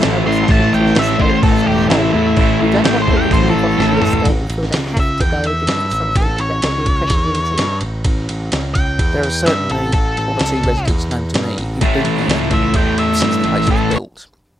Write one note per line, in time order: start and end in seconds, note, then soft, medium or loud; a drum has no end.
0.00 0.21 A1 medium
0.00 0.48 A2 medium
0.00 0.28 E3 loud
0.00 0.45 E4 medium
0.00 0.46 A4 medium
0.00 0.47 E5 medium
0.00 snare loud
0.00 crash medium
0.05 0.26 A3 loud
0.26 0.44 A1 medium
0.26 0.50 E3 medium
0.26 0.51 A3 medium
0.26 0.49 C6 loud
0.47 0.67 A1 medium
0.47 0.95 A2 loud
0.47 0.76 E3 loud
0.47 4.21 E4 medium
0.47 4.22 A4 medium
0.47 4.22 C#5 medium
0.47 kick loud
0.47 crash medium
0.51 0.73 A3 loud
0.51 0.73 A5 loud
0.73 0.91 A1 medium
0.73 0.97 E3 medium
0.73 0.98 A3 medium
0.73 0.97 G5 loud
0.86 snare soft
0.95 1.15 A1 medium
0.95 1.88 A2 medium
0.95 1.22 E3 medium
0.95 1.18 A3 medium
0.95 1.21 E5 medium
0.95 snare loud
0.95 crash medium
1.08 snare soft
1.18 1.38 A1 loud
1.18 1.90 E3 medium
1.18 1.92 A3 medium
1.18 1.43 C5 loud
1.18 kick medium
1.43 1.61 A1 loud
1.43 1.66 A4 loud
1.43 kick loud
1.43 crash medium
1.66 1.85 E1 medium
1.66 1.89 G4 medium
1.89 2.09 A1 loud
1.89 2.36 A2 loud
1.89 2.15 E3 loud
1.89 2.13 A3 loud
1.89 2.11 E4 loud
1.89 snare loud
1.89 crash medium
2.13 2.32 E2 loud
2.13 2.37 E3 medium
2.13 2.38 A3 medium
2.13 2.59 E4 loud
2.37 2.55 A1 loud
2.37 2.83 A2 loud
2.37 2.63 E3 loud
2.37 2.60 A3 loud
2.37 kick loud
2.37 crash medium
2.61 2.79 A1 medium
2.61 2.85 E3 medium
2.61 2.86 A3 medium
2.74 snare soft
2.84 3.02 A1 medium
2.84 3.32 A2 medium
2.84 3.09 E3 medium
2.84 3.06 A3 medium
2.84 3.00 G5 loud
2.84 snare loud
2.84 crash medium
2.98 3.16 C5 loud
2.98 snare soft
3.07 3.26 E2 medium
3.07 3.77 E3 medium
3.07 3.79 A3 medium
3.07 kick medium
3.17 3.32 G5 loud
3.30 3.49 A1 loud
3.30 3.47 C5 loud
3.30 kick loud
3.30 crash medium
3.50 4.25 A4 loud
3.55 3.73 A1 medium
3.77 3.97 A1 medium
3.77 4.24 A2 loud
3.77 4.03 E3 loud
3.77 4.00 A3 loud
3.77 snare medium
4.01 4.20 A1 medium
4.01 4.26 E3 medium
4.01 4.24 A3 medium
4.01 mid tom medium
4.13 floor tom medium
4.25 4.48 A1 medium
4.25 kick loud
4.25 ride medium
4.49 4.72 A1 medium
4.49 ride medium
4.63 snare soft
4.72 5.19 C#2 medium
4.72 snare loud
4.72 ride medium
4.86 snare soft
4.97 5.21 E5 loud
4.97 kick medium
4.97 ride medium
5.20 5.66 E2 medium
5.20 5.44 G5 medium
5.20 kick loud
5.20 ride medium
5.44 6.15 E5 medium
5.44 ride medium
5.67 5.90 G2 medium
5.67 snare loud
5.67 ride medium
5.91 6.14 A1 medium
5.91 ride medium
6.15 6.38 A1 medium
6.15 6.39 A4 loud
6.15 kick loud
6.15 ride medium
6.38 6.62 A1 medium
6.38 7.78 C#5 medium
6.38 ride medium
6.62 7.08 C#2 medium
6.62 snare loud
6.62 ride medium
6.86 kick medium
6.86 ride medium
7.10 7.56 E2 medium
7.10 kick loud
7.10 ride medium
7.35 ride medium
7.58 7.81 G2 medium
7.58 snare loud
7.58 ride loud
7.81 8.04 A1 medium
7.81 ride medium
8.04 8.27 A1 medium
8.04 kick loud
8.04 ride medium
8.29 8.52 A1 medium
8.29 ride medium
8.52 8.98 C#2 medium
8.52 snare loud
8.52 ride medium
8.75 9.44 G5 loud
8.75 kick medium
8.75 ride medium
8.99 9.44 E2 medium
8.99 kick loud
8.99 ride medium
9.23 ride medium
9.45 9.69 G2 medium
9.45 9.69 E5 medium
9.45 snare loud
9.45 ride medium
9.70 9.93 A1 medium
9.70 9.93 A4 medium
9.70 ride medium
9.92 10.16 A1 loud
9.92 10.85 A4 loud
9.92 kick loud
9.92 ride medium
10.17 10.39 A1 medium
10.17 ride medium
10.39 10.85 C#2 medium
10.39 snare loud
10.39 ride medium
10.54 snare soft
10.63 kick medium
10.63 ride medium
10.88 11.33 E2 medium
10.88 kick loud
10.88 ride medium
11.11 ride medium
11.34 11.57 G2 medium
11.34 snare loud
11.34 ride medium
11.57 11.80 A1 medium
11.57 ride medium
11.80 12.03 A1 medium
11.80 12.26 A2 medium
11.80 12.28 E3 medium
11.80 13.98 E4 medium
11.80 13.98 A4 medium
11.80 13.98 C#5 medium
11.80 kick loud
11.80 ride loud
11.84 12.29 A3 loud
12.04 12.27 A1 medium
12.04 ride medium
12.19 snare soft
12.27 12.73 C#2 medium
12.27 12.75 A2 medium
12.27 12.53 E3 medium
12.27 12.50 A3 medium
12.27 ride loud
12.31 snare loud
12.42 snare soft
12.50 12.76 E3 medium
12.50 12.77 A3 medium
12.50 12.75 E5 medium
12.50 kick medium
12.50 ride medium
12.74 13.19 E2 medium
12.74 13.21 A2 medium
12.74 13.23 E3 medium
12.74 13.24 A3 medium
12.74 12.99 G5 medium
12.74 kick loud
12.74 ride medium
12.98 13.67 E5 medium
12.98 ride medium
13.21 13.43 G2 medium
13.21 13.68 A2 medium
13.21 13.47 E3 medium
13.21 13.44 A3 medium
13.21 snare loud
13.21 ride loud
13.44 13.67 A1 medium
13.44 13.71 A3 medium
13.44 ride medium
13.48 13.70 E3 medium
13.67 13.90 A1 medium
13.67 13.98 A2 medium
13.67 13.98 E3 medium
13.67 13.92 A4 loud
13.67 kick loud
13.67 ride medium
13.71 13.98 A3 medium
13.91 13.98 A1 medium
13.91 ride medium